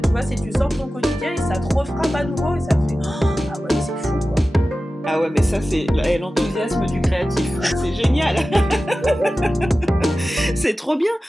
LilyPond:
<<
  \new Staff \with { instrumentName = "Steel pan" } { \time 4/4 \key g \minor \tempo 4 = 90 r8. c''16 r8 d''16 bes'16 f'16 r8 g'16 r8 f'16 r16 | r8. g'16 r8 f'16 a'16 g'16 r8 bes'16 c''16 r16 d''16 r16 | r8. bes'16 r8 c''16 bes'16 f'16 r8 g'16 r8 f'16 r16 | r8. g'16 r8 a'16 g'16 f'16 r8 g'16 bes'16 r16 d''16 r16 | }
  \new Staff \with { instrumentName = "Glass harmonica" } { \time 4/4 \key g \minor << { <g d' bes'>2 <bes c' c''>2 | <a d' d''>2 <g d' bes'>2~ | <g d' bes'>2 <bes c' c''>2 | <a d' d''>2 <g d' bes'>2 | } \\ { f'1~ | f'2 f'2~ | f'1~ | f'1 | } >> }
  \new Staff \with { instrumentName = "Marimba" } { \clef bass \time 4/4 \key g \minor <d g bes f'>16 r8 <d g bes f'>16 r4 <c f bes f'>8. <c f bes f'>16 r16 <c f bes f'>16 r8 | <d f a f'>16 r8 <d f a f'>16 r4 <d g bes f'>8. <d g bes f'>16 r4 | <d g bes f'>16 r8 <d g bes f'>16 r4 <c f bes f'>8. <c f bes f'>16 r16 <c f bes f'>16 r8 | <d f a f'>16 r8 <d f a f'>16 r4 <d g bes f'>8. <d g bes f'>8. <d g bes f'>8 | }
  \new Staff \with { instrumentName = "Analog synth bass" } { \clef bass \time 4/4 \key g \minor g,,8. f,,8 r16 g,,16 r16 f,,8. c,8. f,,8 | d,8. c,8 r16 d,16 r16 bes,,8. f,16 r4 | g,,8. f,,8 r16 g,,16 r16 f,,8. c,8. f,,8 | d,8. c,8 r16 d,16 r16 bes,,8. f,8. bes,,8 | }
  \new DrumStaff \with { instrumentName = "Drums" } \drummode { \time 4/4 <hh bd>16 hh16 hh16 bd16 <hh sn>8 <hh ss sn>8 hh16 hh16 <hh bd>8 <hh ss sn>8 hh8 | <hh bd>16 hh16 hh16 bd16 <hh sn>16 hh16 <hh ss sn>8 hh16 hh16 <hh bd sn>16 <bd ss>16 r4 | <hh bd>16 hh16 hh16 bd16 <hh sn>8 <hh ss sn>8 hh16 hh16 <hh bd>8 <hh ss sn>8 hh8 | <hh bd>16 hh16 hh16 bd16 <hh sn>8 hh8 hh16 hh16 <hh bd>16 bd16 <hh ss sn>8 hh8 | }
>>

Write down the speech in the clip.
Tu vois, si tu sors de ton quotidien et ça te refrappe à nouveau et ça fait oh, Ah ouais, mais c'est fou, quoi. Ah ouais, mais ça, c'est l'enthousiasme du créatif. C'est génial. c'est trop bien